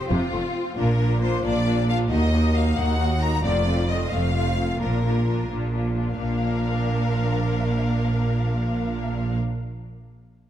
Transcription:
Already playing: C4
0.10 F1 F2 C3 F4
0.32 F1 F2 A3
0.76 A#1 A#2 A#3 D4 F4 A#4
0.98 A#3 D4 F4
1.21 A#3 D4 F4 C5
1.42 A#1 A#2 A#3 D4 F4 D5
1.65 A#3 D4 F4
1.87 A#3 D4 F4 F5
2.09 D#2 A#3 D#4 F#4 D#5
2.32 A#3 D#4 F#4
2.54 A#3 D#4 F#4 F5
2.76 D#2 A#3 D#4 F#4 F#5
2.98 A#3 D#4 F#4
3.20 A#3 D#4 F#4 A#5
3.43 F1 F2 A3 C4 F4 D5
3.66 A3 C4 F4
3.89 A3 C4 F4 D#5
4.11 F1 F2 A3 C4 F4 F5
4.34 A3 C4 F4
4.57 A3 C4 F4
4.79 A#1 A#2 A#3 D4 F4 A#4
5.03 A#3 D4 F4
5.26 A#3 D4 F4
5.49 A#1 A#2 A#3 D4 F4
5.72 A#3 D4 F4
5.94 A#3 D4 F4
6.17 A#1 A#2 A#3 D4 A#4 F5

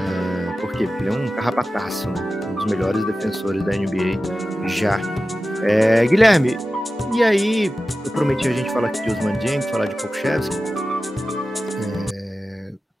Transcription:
Already playing: A3 C4 D4 G4 A4 D5 B5
0.07 B4 E5, high conga, cabasa
0.20 C5, high bongo, cabasa
0.33 cabasa
0.47 A5
0.58 C5, high bongo, cabasa
0.73 A4, low conga, cabasa
0.85 B4 A5, high conga, cabasa
0.99 low conga
1.11 A4, high bongo, cabasa
1.26 cabasa
1.37 E4, cabasa
1.51 A4, high bongo
1.64 A4, cabasa
1.78 A4, cabasa
1.88 G3 C4 D4 E4 G4 A4 D5, cabasa
2.04 high bongo, low conga
2.15 G4 A5, high conga, cabasa
2.30 F#5, cabasa
2.41 E4, high bongo, cabasa
2.56 D6
2.68 F#4, cabasa
2.82 D5, low conga, cabasa
2.93 G4 D6, high bongo, cabasa
3.20 D5, cabasa
3.34 high bongo, cabasa
3.46 A4, cabasa
3.60 D5, high conga
3.72 D5, low conga, cabasa
3.86 D5, high bongo, cabasa
3.97 E3 F#3 G3 C#4 E4 F#4 G4 A#4 F#5, cabasa
4.12 low conga
4.24 F#4 C#5, high bongo, high conga, cabasa
4.38 A#4, cabasa
4.51 cabasa
4.64 F#5
4.76 F#4, high bongo, cabasa
4.90 F#4, low conga, cabasa
5.02 F#5, high conga, cabasa
5.16 high bongo, low conga
5.28 F#4, cabasa
5.42 G4, cabasa
5.54 C#4, cabasa
5.69 F#4, high bongo
5.79 A3 B3 D4 F#4 B4, cabasa
5.95 B4, cabasa
6.06 B4, high bongo, cabasa
6.21 low conga
6.33 F#5, high conga, cabasa
6.47 D5, cabasa
6.59 high bongo, cabasa
6.73 B5
6.86 cabasa
6.99 B4, high bongo, low conga, cabasa
7.11 B5, cabasa
7.37 B4, cabasa
7.51 high bongo, cabasa
7.63 F#4, cabasa
7.78 B4, high conga
7.88 B4, high bongo, low conga, cabasa
8.04 B4, cabasa
8.14 A3 C4 D4 G4 A4 C5 B5, cabasa
8.29 low conga
8.41 D5 E5, high conga, cabasa
8.56 C5, high bongo, cabasa
8.67 A5, cabasa
8.82 A5
8.94 E5, high bongo, cabasa
9.08 A4, low conga, cabasa
9.20 D5 A5, high conga, cabasa
9.35 low conga
9.46 A4, high bongo, cabasa
9.61 cabasa
9.72 E4, cabasa
9.86 A4, high bongo
9.98 A4 C5, cabasa
10.12 A4, cabasa
10.23 G3 C4 D4 E4 G4 A4 C5 D5, cabasa
10.38 high bongo, low conga
10.50 A4 A5, high conga, cabasa
10.64 F#5, cabasa
10.76 F#4 D6, high bongo, cabasa
10.90 D6
11.02 G4, cabasa
11.16 D5, low conga, cabasa
11.28 A4 D6, high bongo, cabasa
11.54 D5, cabasa
11.68 high bongo, cabasa
11.80 A4, cabasa
11.95 D5, high conga
12.06 D5, low conga

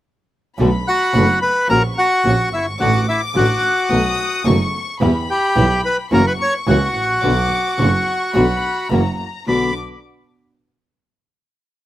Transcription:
0.59 B1 B2 D3 A3 B3 D4 F#4 A4 B5
0.88 F#4 F#5
1.14 F#1 B2 D3 A3 B3 D4 F#4 A4
1.42 B4 B5
1.68 A#1 A#3 C#4 F#4 A#4 A#5 C#6
1.98 F#4 F#5
2.24 A#1 A#3 C#4 F#4
2.52 G1 E4 E5
2.79 A1 D3 A3 D4 F#4 F#5 D6
3.08 E4 E5
3.34 A1 D3 A3 D4 F#4 F#5
3.89 B1 B2 D#3 A3 B3 D#4 F#4 A4 D#6
4.45 F#1 B2 D#3 A3 B3 D#4 F#4 A4 C#6
5.00 E2 B2 E3 G3 B3 E4 G4 B5
5.30 G4 G5
5.56 B1 B2 E3 G3 B3 E4 G4
5.85 B4 B5
6.11 F#1 C#3 E3 A#3 C#4 E4 F#4 A#4 A#5 C#6
6.27 B4 B5
6.41 C#5 C#6
6.67 C#2 C#3 E3 A#3 C#4 E4 F#4 F#5
6.95 A1
7.23 B1 B2 D3 B3 D4 F#4 D6
7.78 F#1 B2 D3 B3 D4 F#4 C#6
8.34 B1 B2 D3 B3 D4 F#4 B5
8.90 F#1 C#3 E3 A#3 C#4 E4 F#4 A#5
9.46 B1 B2 D3 B3 D4 F#4 B5 D6

